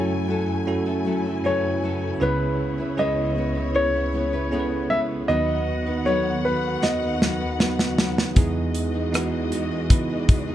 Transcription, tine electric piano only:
0.00 2.17 F#2 soft
0.00 0.67 C#4 medium
0.00 0.67 E4 medium
0.00 0.68 F#4 medium
0.00 0.68 A4 medium
0.67 1.40 C#4 medium
0.67 1.40 E4 medium
0.67 1.40 F#4 medium
0.67 1.41 A4 medium
1.44 2.17 C#4 medium
1.44 2.17 E4 medium
1.44 2.17 F#4 medium
1.44 2.18 B4 medium
2.20 5.25 C#2 medium
2.20 5.25 C#3 medium
2.20 2.94 C#4 medium
2.20 2.94 E4 medium
2.20 2.94 G#4 medium
2.20 2.94 B4 medium
2.97 3.71 C#4 medium
2.97 3.71 E4 medium
2.97 3.71 G#4 medium
2.97 3.71 B4 medium
3.74 4.48 C#4 medium
3.74 4.48 E4 medium
3.74 4.48 G#4 medium
3.74 4.48 B4 medium
4.51 5.25 C#4 medium
4.51 5.25 E4 medium
4.51 5.25 G#4 medium
4.51 4.59 A4 medium
4.60 5.28 B4 medium
5.29 8.33 D#2 medium
5.29 8.32 D#3 soft
5.29 6.02 B3 medium
5.29 6.02 D#4 medium
5.29 6.02 F#4 medium
5.29 6.02 B4 medium
6.05 6.78 B3 medium
6.05 6.78 D#4 medium
6.05 6.78 F#4 medium
6.05 6.79 A4 medium
6.82 7.55 B3 medium
6.82 7.55 D#4 medium
6.82 7.56 F#4 medium
6.82 7.56 B4 medium
7.59 8.32 B3 medium
7.59 8.33 D#4 medium
7.59 8.33 F#4 medium
7.59 8.33 B4 medium
8.36 10.54 E2 medium
8.36 10.54 E3 medium
8.36 9.09 B3 medium
8.36 9.10 D#4 medium
8.36 9.10 E4 medium
8.36 9.10 G#4 medium
9.12 9.86 B3 medium
9.12 9.86 D#4 medium
9.12 9.86 E4 medium
9.12 9.86 F#4 medium
9.90 10.54 B3 medium
9.90 10.54 D#4 medium
9.90 10.54 E4 medium
9.90 10.54 B4 medium

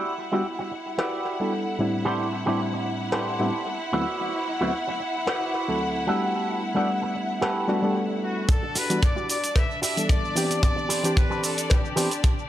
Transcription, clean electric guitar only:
0.00 0.12 E4 loud
0.00 0.12 F#4 medium
0.00 0.12 G4 medium
0.00 0.13 D5 loud
0.32 0.45 E4 medium
0.32 0.45 F#4 medium
0.32 0.45 G4 medium
0.32 0.46 D5 medium
0.59 muted clean electric guitar stroke medium
0.71 muted clean electric guitar stroke soft
0.98 1.52 E4 medium
0.98 1.52 F#4 medium
0.98 1.53 G4 medium
0.98 1.53 D5 medium
2.05 2.26 G4 loud
2.05 2.26 A4 loud
2.05 2.26 B4 medium
2.05 2.27 C5 medium
2.05 2.27 D5 loud
2.46 2.59 G4 medium
2.46 2.59 A4 medium
2.46 2.59 B4 medium
2.46 2.60 C5 medium
2.46 2.60 D5 medium
2.73 muted clean electric guitar stroke medium
2.85 muted clean electric guitar stroke soft
3.12 3.66 G4 medium
3.12 3.66 A4 medium
3.12 3.67 B4 medium
3.12 3.67 C5 medium
3.12 3.67 D5 medium
3.93 4.47 E4 medium
3.93 4.47 F#4 medium
3.93 4.47 B4 medium
3.93 4.47 C5 medium
3.93 4.47 D5 medium
4.61 4.74 E4 medium
4.61 4.74 F#4 medium
4.61 4.74 B4 medium
4.61 4.74 C5 medium
4.61 4.74 D5 medium
4.87 muted clean electric guitar stroke medium
5.00 muted clean electric guitar stroke soft
5.27 5.81 E4 medium
5.27 5.81 F#4 medium
5.27 5.81 B4 medium
5.27 5.81 C5 medium
5.27 5.81 D5 medium
6.07 6.61 F#4 medium
6.07 6.61 G4 medium
6.07 6.62 A4 medium
6.07 6.62 B4 medium
6.75 6.88 F#4 medium
6.75 6.88 G4 medium
6.75 6.88 A4 medium
6.75 6.89 D5 medium
7.02 muted clean electric guitar stroke medium
7.15 muted clean electric guitar stroke soft
7.41 7.95 F#4 medium
7.41 7.95 G4 medium
7.41 7.96 A4 medium
7.41 7.96 B4 medium
8.63 muted clean electric guitar stroke medium
8.75 8.96 E4 loud
8.75 8.96 F#4 loud
8.75 8.96 G4 medium
8.75 8.97 A4 loud
9.16 9.36 E4 medium
9.16 9.36 F#4 medium
9.16 9.37 G4 medium
9.16 9.37 D5 medium
9.55 muted clean electric guitar stroke soft
9.82 9.97 E4 loud
9.82 9.97 F#4 loud
9.82 9.97 G4 medium
9.82 9.97 D5 loud
10.09 muted clean electric guitar stroke soft
10.50 muted clean electric guitar stroke soft
10.76 muted clean electric guitar stroke medium
10.89 11.10 G4 loud
10.89 11.10 A4 loud
10.89 11.10 B4 loud
10.89 11.10 C5 loud
10.89 11.11 D5 loud
11.30 11.50 G4 medium
11.30 11.50 A4 medium
11.30 11.51 B4 medium
11.30 11.51 C5 medium
11.30 11.51 D5 medium
11.69 muted clean electric guitar stroke soft
11.96 12.11 G4 loud
11.96 12.11 A4 loud
11.96 12.11 B4 loud
11.96 12.11 C5 medium
11.96 12.12 D5 loud
12.23 muted clean electric guitar stroke soft

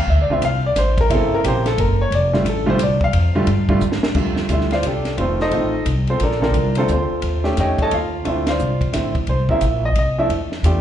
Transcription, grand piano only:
0.10 0.20 E5 medium
0.22 0.32 D5 medium
0.30 0.41 D3 medium
0.30 0.41 A3 medium
0.30 0.41 C4 medium
0.30 0.41 F4 medium
0.30 0.43 E5 medium
0.45 0.65 F5 loud
0.66 0.77 D5 loud
0.78 0.98 C5 medium
1.01 1.11 A#4 loud
1.09 1.42 C#3 medium
1.09 1.43 A#3 medium
1.09 1.43 C4 medium
1.09 1.43 E4 medium
1.15 1.33 A4 medium
1.35 1.45 A#4 loud
1.45 1.64 C#3 medium
1.45 1.64 A#3 medium
1.45 1.64 C4 medium
1.45 1.64 G4 medium
1.45 1.67 C5 loud
1.67 1.78 A4 medium
1.80 2.00 A#4 medium
2.01 2.13 C#5 medium
2.14 2.34 D5 loud
2.33 2.45 D3 medium
2.33 2.45 G3 medium
2.33 2.45 A3 medium
2.33 2.45 F4 medium
2.49 2.69 A4 medium
2.66 2.78 D3 medium
2.66 2.78 G3 medium
2.66 2.78 A3 medium
2.66 2.78 F4 loud
2.66 2.81 C5 loud
2.83 3.02 D5 medium
3.04 3.79 F5 loud
3.35 3.46 D3 loud
3.35 3.47 G3 medium
3.35 3.47 A3 medium
3.35 3.47 F4 medium
3.69 3.80 D3 medium
3.69 3.80 G3 medium
3.69 3.81 A3 medium
3.69 3.81 F4 medium
4.15 4.48 D3 medium
4.15 4.48 G3 medium
4.15 4.48 A3 medium
4.15 4.48 F4 medium
4.49 4.69 D3 medium
4.49 4.69 G3 medium
4.49 4.69 A3 medium
4.49 4.72 E4 medium
4.49 4.69 F4 medium
4.49 4.73 E5 medium
4.72 4.84 F4 medium
4.72 4.85 C5 medium
4.72 4.84 D5 medium
4.72 4.84 F5 medium
4.86 5.17 D4 medium
4.86 5.17 G4 medium
4.86 5.17 A4 medium
4.86 5.17 D5 medium
5.17 5.50 D#3 medium
5.17 5.51 A3 medium
5.17 5.19 C4 medium
5.17 5.19 F4 medium
5.17 5.19 B4 soft
5.21 5.41 C4 medium
5.21 5.41 F4 medium
5.21 5.40 A4 medium
5.21 5.40 C5 medium
5.42 5.84 D#4 medium
5.42 5.84 A4 medium
5.42 5.84 C5 medium
5.42 5.84 D#5 loud
5.52 5.72 D#3 medium
5.52 5.72 A3 medium
5.52 5.72 C4 medium
5.52 5.72 F4 medium
6.10 6.21 C4 medium
6.10 6.21 F4 medium
6.10 6.21 A4 medium
6.10 6.21 C5 medium
6.23 6.42 D4 medium
6.23 6.40 A4 medium
6.23 6.42 A#4 medium
6.23 6.43 D5 medium
6.41 6.53 D3 medium
6.41 6.53 A#3 medium
6.41 6.53 C4 medium
6.41 6.75 D4 medium
6.41 6.75 F4 medium
6.41 6.53 A4 medium
6.41 6.74 A#4 medium
6.77 6.88 D3 medium
6.77 6.89 A3 medium
6.77 6.88 A#3 medium
6.77 6.88 C4 medium
6.77 6.90 D4 medium
6.77 6.90 F4 medium
6.77 6.89 A4 medium
6.77 6.88 C5 medium
6.92 7.43 C4 medium
6.92 7.43 F4 soft
6.92 7.43 A4 medium
6.92 7.42 C5 medium
7.44 7.88 D#3 medium
7.44 7.88 A3 medium
7.44 7.89 C#4 medium
7.44 7.59 G4 medium
7.60 7.80 G4 medium
7.60 7.80 C#5 medium
7.60 7.80 D#5 medium
7.60 7.79 G5 medium
7.82 7.93 A4 medium
7.82 7.92 C#5 medium
7.82 7.93 D#5 medium
7.82 7.93 A5 loud
7.94 8.24 F4 medium
7.94 8.24 F5 medium
8.25 8.45 D3 medium
8.25 8.45 A3 medium
8.25 8.45 C4 medium
8.25 8.45 F4 medium
8.25 8.48 E5 medium
8.29 8.48 E4 medium
8.48 8.92 F4 medium
8.48 8.92 C5 medium
8.48 8.92 D5 medium
8.48 8.91 F5 medium
8.93 9.13 D3 medium
8.93 9.13 A3 soft
8.93 9.13 C4 medium
8.93 9.13 E4 medium
9.29 9.50 C5 medium
9.50 9.61 C#3 medium
9.50 9.61 A#3 medium
9.50 9.61 C4 medium
9.50 9.61 E4 medium
9.50 9.82 E5 loud
9.85 9.97 D#5 medium
9.99 10.19 D#5 medium
10.18 10.29 F3 medium
10.18 10.29 A3 medium
10.18 10.29 D4 medium
10.18 10.30 E4 medium
10.18 10.31 E5 medium
10.65 10.81 A3 medium
10.65 10.81 D4 medium
10.65 10.81 F4 medium
10.65 10.81 G4 medium

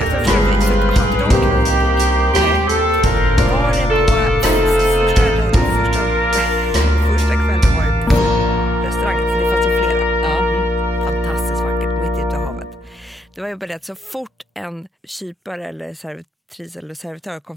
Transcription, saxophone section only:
0.00 0.24 D4 medium
0.00 0.27 A#4 medium
0.27 1.27 F4 medium
0.27 0.59 G#4 medium
0.27 1.27 B4 medium
0.61 0.96 C5 medium
0.97 1.31 G#4 medium
1.32 2.32 A#3 medium
1.32 2.32 D#4 medium
1.32 2.32 G4 medium
2.34 2.66 G4 medium
2.68 3.03 A4 medium
3.04 3.91 D4 medium
3.04 3.91 F4 medium
3.04 3.63 A#4 medium
3.90 4.41 D4 medium
3.90 4.41 F4 medium
3.90 4.40 A4 medium
4.43 5.38 C4 medium
4.43 5.38 D#4 medium
4.43 5.38 A4 medium
5.55 7.61 D4 medium
5.55 7.61 F4 medium
5.55 7.60 A#4 medium
8.12 12.44 A#4 medium

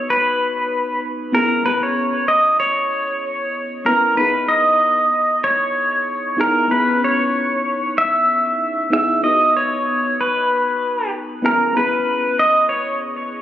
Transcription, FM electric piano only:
0.00 1.29 B3 medium
0.00 1.30 D#4 medium
0.00 1.31 F#4 medium
0.00 1.32 B4 medium
1.32 1.61 B3 medium
1.32 1.62 C#4 medium
1.32 1.62 E4 medium
1.32 1.63 G#4 medium
1.63 3.82 B3 medium
1.63 3.82 C#4 medium
1.63 3.83 E4 medium
1.67 3.84 G#4 medium
3.85 4.14 B3 medium
3.85 4.14 C#4 medium
3.85 4.15 E4 medium
3.85 4.15 B4 medium
4.15 6.34 B3 medium
4.15 6.35 D#4 medium
4.15 6.36 E4 medium
4.20 6.37 G#4 medium
6.37 6.66 B3 medium
6.37 6.67 D#4 medium
6.37 6.67 E4 medium
6.37 6.67 G#4 medium
6.68 8.87 B3 medium
6.68 8.88 C#4 medium
6.68 8.88 E4 medium
6.73 8.89 G#4 medium
8.90 9.19 B3 medium
8.90 9.20 D#4 medium
8.90 9.20 E4 medium
8.90 9.20 G#4 medium
9.21 11.40 B3 medium
9.21 11.40 D#4 medium
9.21 11.41 F#4 medium
9.26 11.42 B4 medium
11.42 11.71 B3 medium
11.42 11.72 C#4 medium
11.42 11.72 E4 medium
11.42 11.73 G#4 medium
11.73 13.42 B3 medium
11.73 13.42 C#4 medium
11.73 13.42 E4 medium
11.78 13.42 G#4 medium

